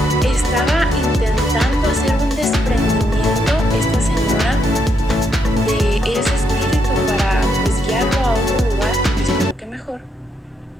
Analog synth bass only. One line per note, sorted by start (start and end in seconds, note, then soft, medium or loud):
0.00 0.66 D2 loud
0.68 0.89 D2 loud
0.91 1.24 D2 medium
1.26 1.36 D2 loud
1.38 1.94 D2 loud
1.96 2.05 D2 medium
2.08 2.21 A1 loud
2.54 2.75 A1 loud
2.78 2.98 A1 loud
3.01 3.33 A1 loud
3.36 3.68 A1 loud
3.71 4.38 A1 loud
4.40 4.61 A1 loud
4.64 4.96 A1 loud
4.98 5.31 A1 loud
5.33 5.54 A1 loud
5.57 5.66 A2 loud
5.68 5.77 A1 loud
5.80 5.93 F#1 loud
6.26 6.47 F#1 loud
6.50 6.70 F#1 loud
6.73 7.05 F#1 loud
7.08 7.40 F#1 loud
7.43 8.10 F#1 loud
8.12 8.33 F#1 loud
8.36 8.68 F#1 medium
8.70 8.80 F#1 loud
8.82 9.38 F#1 loud
9.40 9.50 F#2 loud